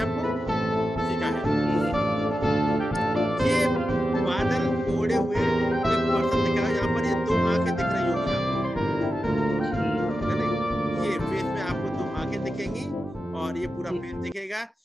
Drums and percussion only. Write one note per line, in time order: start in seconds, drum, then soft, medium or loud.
0.23 snare medium
0.35 snare medium
0.47 concert bass drum medium
0.47 snare medium
0.71 snare soft
0.96 concert bass drum medium
1.20 snare soft
1.44 concert bass drum medium
1.44 snare medium
1.44 crash soft
1.56 snare medium
1.68 snare soft
1.92 concert bass drum medium
1.92 snare medium
2.18 snare medium
2.30 snare medium
2.42 concert bass drum medium
2.42 snare medium
2.67 snare medium
2.91 concert bass drum medium
3.15 snare medium
3.40 concert bass drum medium
3.40 snare medium
3.52 snare medium
3.64 snare medium
3.89 concert bass drum medium
3.89 snare medium
4.13 snare medium
4.26 snare medium
4.38 concert bass drum medium
4.38 snare medium
4.87 concert bass drum medium
4.87 snare medium
5.35 concert bass drum medium
5.35 snare medium
5.35 crash medium
5.48 snare medium
5.60 snare soft
5.85 concert bass drum medium
5.85 snare medium
6.09 snare medium
6.21 snare medium
6.33 concert bass drum medium
6.33 snare medium
6.57 snare medium
6.81 concert bass drum medium
7.06 snare medium
7.30 concert bass drum medium
7.30 snare medium
7.42 snare medium
7.54 snare medium
7.78 concert bass drum medium
7.78 snare medium
8.03 snare medium
8.15 snare medium
8.27 concert bass drum medium
8.27 snare medium
8.51 snare medium
8.76 concert bass drum medium
9.00 snare medium
9.24 concert bass drum medium
9.24 snare medium
9.24 crash soft
9.37 snare medium
9.48 snare medium
9.73 concert bass drum medium
9.73 snare medium
9.97 snare soft
10.09 snare soft
10.21 concert bass drum medium
10.21 snare medium
10.46 snare soft
10.70 concert bass drum medium
10.95 snare soft
11.19 concert bass drum medium
11.19 snare medium
11.31 snare medium
11.44 snare soft
11.69 concert bass drum medium
11.69 snare medium
11.93 snare soft
12.05 snare medium
12.17 concert bass drum medium
12.17 snare medium
12.66 concert bass drum medium
12.66 snare medium
13.14 concert bass drum medium
13.38 snare soft
13.63 concert bass drum medium
13.88 snare soft
14.12 concert bass drum medium